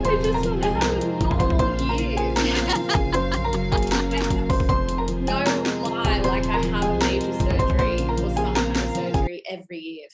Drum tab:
HH |x-----------x-----------x-----------x-----------x-----------x-----------x-----------x-----------|x-----------x-----------x-----------x-----------x-----------x-----------x-----------x-----------|x-----------x-----------x-----------x--x--x--x--x-----------x---x---x---x-----------o-----------|x-----------x-----------x-----------x-----------x-----------x-----------x-----------x-----------|
SD |------------------------------------------------o-----------------------------------------------|------------------------------------------------o-----------o-----------------------------------|------------------------------------------------o-----------------o-----------------------------|------------------------------------------------o-----------o-----------------------------------|
BD |------------------------------------------------------------------------o-----o-----o-----o-----|o-----------------------------------------------------------------------------------o-----------|------------------------------------o-----------------------------------o-----------o-----o-----|o-----------------------------------------------------------------------------------o-----------|

HH |x-----------x-----------x-----------x-----------x-----------x-----------x-----------x-----------|x-----------x-----------x-----------x-----------x-----------x-----------x-----------x-----------|
SD |------------------------------------------------o-----------------------------------------------|------------------------------------------------o-----------o-----------------------------------|
BD |------------------------------------------------------------------------o-----o-----o-----o-----|o-----------------------------------------------------------------------------------o-----------|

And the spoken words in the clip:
I just want to have a normal year. I mean, no lie, like I have a major surgery or some kind of surgery every year